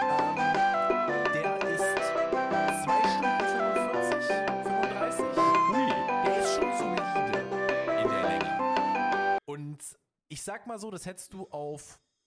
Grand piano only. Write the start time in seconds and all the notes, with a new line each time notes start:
0.01 C4 C5 C6
0.37 B3 B4 B5
0.54 G3 G4 G5
0.90 B3 B4 B5
1.26 D4 D5 D6
1.44 G3 G4 G5
1.79 G3 G4 G5
2.15 E4 E5 E6
2.33 C4 C5 C6
2.51 E3 E4 E5
2.86 C4 C5 C6
3.22 B3 B4 B5
3.40 G3 G4 G5
3.76 B3 B4 B5
4.11 D4 D5 D6
4.29 G3 G4 G5
4.65 G3 G4 G5
5.01 E4 E5 E6
5.19 C4 C5 C6
5.36 E3 E4 E5
5.72 C4 C5 C6
6.08 B3 B4 B5
6.26 G3 G4 G5
6.62 B3 B4 B5
6.98 D4 D5 D6
7.15 G3 G4 G5
7.51 G3 G4 G5
7.87 E4 E5 E6
8.05 C4 C5 C6
8.23 E3 E4 E5
8.59 C4 C5 C6
8.94 B3 B4 B5
9.13 G3 G4 G5